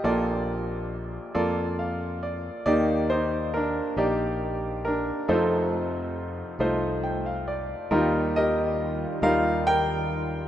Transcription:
Already playing: grand piano A#3 F4 G4 A4 D5 D#5 F5
0.04 grand piano A#1 A#2 A#3 F4 A4 D5, fretless electric bass A#1
1.35 fretless electric bass F2, grand piano A#3 F4 A4 D5
1.79 grand piano F5
2.23 grand piano D5
2.66 fretless electric bass D#2, grand piano D#2 D#3 A#3 D#4 G4 D5
3.10 grand piano D#4 C5
3.54 grand piano D4 A#4
3.96 fretless electric bass A#1, grand piano A#3 D#4 G4 D5
4.85 grand piano D4 A#4
5.28 grand piano F1 F2 A3 C4 D#4 F4 A4 C5, fretless electric bass F2
6.59 fretless electric bass C2, grand piano A3 D#4 F4 C5
7.03 grand piano G5
7.26 grand piano F5
7.48 grand piano D5
7.90 fretless electric bass D#2, grand piano D#2 D#3 G3 D#4 F4 G4 A#4, analog synth pad D#3 G3 F4
8.36 grand piano G4 A#4 D#5
9.22 fretless electric bass D#2, grand piano G3 D#4 F4 A#4 F5
9.67 grand piano A#4 G5

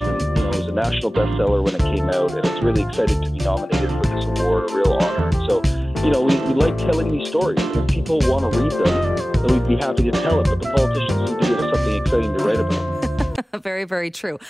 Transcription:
Already playing: fingered electric bass A#1, reed electric piano A#3 F4 G4 C5 D5, flugelhorn D5
0.04 closed hi-hat, high conga
0.19 fingered electric bass D2, closed hi-hat, low conga
0.36 clean electric guitar G3 D4 F4 A#4, kick, closed hi-hat, low conga
0.51 fingered electric bass F2, closed hi-hat, high conga
0.69 muted conga
0.82 fingered electric bass A#1, snare, closed hi-hat, high conga
1.01 closed hi-hat
1.15 fingered electric bass A1, clean electric guitar G3 D4 F4 A#4, high conga
1.32 high conga
1.47 fingered electric bass C2, low conga
1.66 snare
1.78 fingered electric bass D2, reed electric piano D3 D4 F4 C5 E5, flugelhorn A4, kick, closed hi-hat, muted conga
1.96 flugelhorn A4, closed hi-hat, muted conga
2.12 flugelhorn G4, closed hi-hat
2.28 flugelhorn F4, closed hi-hat, high conga
2.43 clean electric guitar F3 C4 D4 A4, flugelhorn A4, muted fingered electric bass stroke, snare
2.62 fingered electric bass A1, flugelhorn G4, muted conga, high conga
2.75 flugelhorn F4, kick, closed hi-hat
2.93 flugelhorn A4, snare, closed hi-hat, low conga
3.07 fingered electric bass D2, kick, closed hi-hat
3.25 closed hi-hat
3.39 fingered electric bass C2, reed electric piano F4 D5, snare, closed hi-hat, high conga
3.57 reed electric piano G5, closed hi-hat
3.71 fingered electric bass C2, clean electric guitar F3 C4 D4 A4, reed electric piano A4 F5, snare, muted conga, high conga
3.89 reed electric piano C5 A5, closed hi-hat, muted conga, high conga
4.03 fingered electric bass A1, reed electric piano A3 E4 G4 C5 A5, kick, closed hi-hat, low conga
4.21 closed hi-hat
4.36 flugelhorn C5, closed hi-hat, muted conga
4.56 flugelhorn C5
4.68 flugelhorn A4, closed hi-hat
4.84 kick, closed hi-hat, high conga
4.88 flugelhorn G4
5.00 clean electric guitar G3 C4 E4 A4, flugelhorn C5, muted fingered electric bass stroke, snare, muted conga
5.18 fingered electric bass E2, flugelhorn A4, muted conga, high conga
5.32 flugelhorn G4, kick, closed hi-hat
5.49 flugelhorn E4, closed hi-hat, low conga
5.64 fingered electric bass C2, kick, closed hi-hat, muted conga
5.82 muted conga
5.95 fingered electric bass G1, reed electric piano A3 E4 G4 B4 A5, closed hi-hat, high conga
6.03 reed electric piano C5
6.13 closed hi-hat
6.28 clean electric guitar G3 C4 E4 A4, snare, high conga
6.46 closed hi-hat, high conga
6.59 fingered electric bass A1, reed electric piano A3 F4 G4 C5 D5, kick, closed hi-hat, low conga
6.78 closed hi-hat
6.92 closed hi-hat, muted conga
7.09 muted conga
7.25 closed hi-hat
7.41 closed hi-hat, high conga
7.57 clean electric guitar A3 D4 F4 A4, muted fingered electric bass stroke, snare
7.73 fingered electric bass C2, closed hi-hat, muted conga, high conga
7.88 kick, closed hi-hat
8.06 closed hi-hat, low conga
8.21 fingered electric bass F1, flugelhorn C5, kick, closed hi-hat
8.38 flugelhorn C5, closed hi-hat, muted conga
8.51 fingered electric bass A1, reed electric piano A3 F4 G4 C5 D5, closed hi-hat, high conga
8.56 flugelhorn D5
8.70 flugelhorn C5, closed hi-hat
8.85 fingered electric bass F1, reed electric piano F3 F4 G4 A4 D#5, clean electric guitar F3 C4 D#4 A4, flugelhorn D#5, snare, high conga
9.02 flugelhorn D5, closed hi-hat, high conga
9.16 flugelhorn C5, closed hi-hat, low conga
9.34 fingered electric bass A1, flugelhorn A#4, kick, closed hi-hat
9.48 fingered electric bass A#1, reed electric piano A#3 F4 G4 C5 D5, kick, closed hi-hat
9.65 muted conga
9.81 closed hi-hat
9.97 kick, closed hi-hat, high conga
10.13 clean electric guitar F3 A#3 D4 G4, flugelhorn D5, muted fingered electric bass stroke, snare
10.29 fingered electric bass F2, closed hi-hat, muted conga, high conga
10.45 flugelhorn C5, kick, closed hi-hat
10.62 flugelhorn E5, closed hi-hat, low conga
10.77 fingered electric bass A#2, flugelhorn D5, kick, closed hi-hat, muted conga
10.94 flugelhorn C5, closed hi-hat, muted conga
11.08 fingered electric bass G2, reed electric piano A#3 F4 G4 C5 D5, flugelhorn A#4, closed hi-hat, high conga
11.27 flugelhorn A4, closed hi-hat
11.41 clean electric guitar F3 A#3 D4 G4, flugelhorn G4, snare, muted conga, high conga
11.59 flugelhorn D5, closed hi-hat, muted conga, high conga
11.74 fingered electric bass C2, open hi-hat, low conga
11.91 closed hi-hat
12.06 fingered electric bass D2, reed electric piano D3 D4 F4 C5 E5, flugelhorn C5, kick, closed hi-hat, muted conga
12.23 closed hi-hat, muted conga
12.38 reed electric piano D3 D4 F4 C5 E5, flugelhorn C5, closed hi-hat
12.54 fingered electric bass F2, closed hi-hat, high conga
12.70 snare
12.88 muted conga, high conga
13.02 fingered electric bass D2, closed hi-hat
13.19 kick, snare, closed hi-hat, low conga

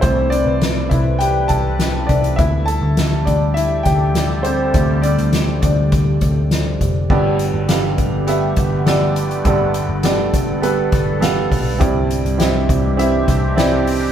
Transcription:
Already playing: analog synth pad C3 E3 A3 E4, grand piano E3 A3 C4 D4 E4 D5 E5
0.01 picked electric bass C2, grand piano E3 A3 C4 C5, analog synth pad B4, kick, closed hi-hat
0.30 grand piano D4 D5, closed hi-hat
0.46 picked electric bass C2
0.62 snare, closed hi-hat
0.89 picked electric bass C2, grand piano E4 E5, kick, closed hi-hat
1.19 grand piano G4 G5, closed hi-hat
1.48 picked electric bass C2, grand piano A4 A5, kick, closed hi-hat
1.79 snare, closed hi-hat
2.07 picked electric bass C2, grand piano D4 D5, kick, closed hi-hat
2.24 closed hi-hat
2.36 picked electric bass D2, analog synth pad D3 G3 G4 A4, grand piano E4 E5, kick, closed hi-hat
2.66 grand piano A4 A5, closed hi-hat
2.82 picked electric bass D2
2.97 snare, closed hi-hat
3.25 picked electric bass D2, grand piano G3 A3 D4 D5, kick, closed hi-hat
3.54 grand piano E4 E5, closed hi-hat
3.83 picked electric bass D2, grand piano G4 G5, kick, snare, closed hi-hat
4.15 snare, closed hi-hat
4.43 grand piano C4 C5, closed hi-hat
4.73 picked electric bass D2, grand piano G3 A3 D4, kick, closed hi-hat
5.02 grand piano D4 D5, closed hi-hat
5.18 picked electric bass D2, closed hi-hat
5.33 snare, closed hi-hat
5.62 picked electric bass D2, grand piano D4 D5, kick, closed hi-hat
5.92 kick, closed hi-hat
6.21 picked electric bass D2, kick, closed hi-hat
6.51 snare, closed hi-hat
6.81 picked electric bass F1, kick, closed hi-hat
7.10 picked electric bass G1, grand piano G2 D3 B3 G4 A4 D5, analog synth pad D3 G3 A3 B3 G4, kick, crash
7.39 closed hi-hat
7.54 picked electric bass G1
7.68 grand piano B3 G4 A4 F5, snare, closed hi-hat
7.98 picked electric bass G1, kick, closed hi-hat
8.27 grand piano B3 G4 A4 E5, closed hi-hat
8.56 picked electric bass G1, kick, closed hi-hat
8.86 grand piano B3 G4 A4 D5, snare, closed hi-hat
9.16 closed hi-hat
9.31 closed hi-hat
9.45 picked electric bass G1, grand piano G2 D3 B3 G4 A4 D5, analog synth pad A4, kick, closed hi-hat
9.74 closed hi-hat
9.89 picked electric bass G1
10.03 grand piano B3 G4 A4 D5, snare, closed hi-hat
10.34 picked electric bass G1, kick, closed hi-hat
10.61 grand piano B3 G4 A4 B4, closed hi-hat
10.92 picked electric bass G1, kick, snare, closed hi-hat
11.20 grand piano B3 G4 A4 F5, snare, closed hi-hat
11.52 picked electric bass B1, kick, open hi-hat
11.79 picked electric bass C2, grand piano G2 C4 E4 G4 D5, analog synth pad E3 C4 D4 G4, kick, closed hi-hat
12.11 closed hi-hat
12.25 picked electric bass C2, closed hi-hat
12.38 grand piano C4 E4 G4 D#5, snare, closed hi-hat
12.46 grand piano E5
12.69 picked electric bass C2, kick, closed hi-hat
12.97 grand piano C4 E4 G4 E5, closed hi-hat
13.28 picked electric bass C2, kick, snare, closed hi-hat
13.56 grand piano C4 E4 G4 D5, snare, closed hi-hat
13.87 open hi-hat

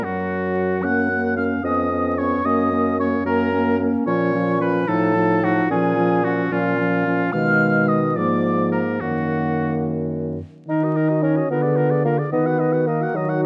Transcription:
0.02 bassoon F#2, clarinet F#3, french horn F#3, oboe F#4, flute F#5
0.82 bassoon F#2, french horn A#3, clarinet C#4, oboe F#5, flute F#6
1.10 french horn A#3, clarinet C#4
1.36 french horn A#3, clarinet C#4, oboe F5, flute F6
1.64 bassoon F2, french horn B3, clarinet C#4, oboe D#5, flute D#6
1.92 french horn B3, clarinet C#4
2.18 french horn B3, clarinet C#4, oboe C#5, flute C#6
2.44 bassoon F#2, french horn A#3, clarinet C#4, oboe D#5, flute D#6
2.72 french horn A#3, clarinet C#4
2.99 french horn A#3, clarinet C#4, oboe C#5, flute C#6
3.25 bassoon F#2, french horn A#3, clarinet C#4, oboe A#4, flute A#5
3.53 french horn A#3, clarinet C#4
3.80 french horn A#3, clarinet C#4
4.06 bassoon A#2, french horn F3, clarinet C#4, oboe C#5, flute C#6
4.34 french horn F3, clarinet C#4
4.60 french horn F3, clarinet C#4, oboe B4, flute B5
4.87 bassoon A2, french horn F3, clarinet D#4, oboe A4, flute A5
5.15 french horn F3, clarinet D#4
5.43 french horn F3, clarinet D#4, oboe F#4, flute F#5
5.70 bassoon A#2, french horn F3, clarinet C#4, oboe G#4, flute G#5
5.97 french horn F3, clarinet C#4
6.24 french horn F3, clarinet C#4, oboe F#4, flute F#5
6.52 bassoon A#2, french horn F3, clarinet C#4, oboe F4, flute F5
6.78 french horn F3, clarinet C#4
7.06 french horn F3, clarinet C#4
7.32 bassoon B2, french horn D#3, clarinet G#3, oboe F5, flute F6
7.88 oboe D#5, flute D#6
8.16 bassoon G#2, french horn F3, clarinet A#3, oboe D5, flute D6
8.72 oboe A#4, flute A#5
9.01 bassoon F#2, french horn D#3, clarinet A#3, oboe F#4, flute F#5
10.68 french horn D#3, clarinet D#4, bassoon D#4, oboe A#4, flute D#5
10.83 clarinet F#4, oboe D#5
10.96 clarinet D#4, oboe A#4
11.09 clarinet F#4, oboe D#5
11.22 bassoon C#4, clarinet D#4, oboe A#4, flute C#5
11.37 clarinet F#4, oboe D#5
11.50 french horn D3, bassoon B3, clarinet F4, oboe A#4, flute B4
11.63 clarinet G#4, oboe D5
11.76 clarinet F4, oboe A#4
11.91 clarinet G#4, oboe D5
12.04 bassoon A#3, clarinet F4, flute A#4, oboe A#4
12.18 clarinet G#4, oboe D5
12.31 french horn D#3, bassoon B3, clarinet D#4, flute B4, oboe D#5
12.45 clarinet F#4, oboe F#5
12.59 clarinet D#4, oboe D#5
12.72 clarinet F#4, oboe F#5
12.87 bassoon A#3, clarinet D#4, flute A#4, oboe D#5
13.01 clarinet F#4, oboe F#5
13.14 french horn D#3, bassoon F#3, clarinet D#4, flute F#4, oboe D#5
13.28 clarinet F#4, oboe F#5
13.42 clarinet D#4

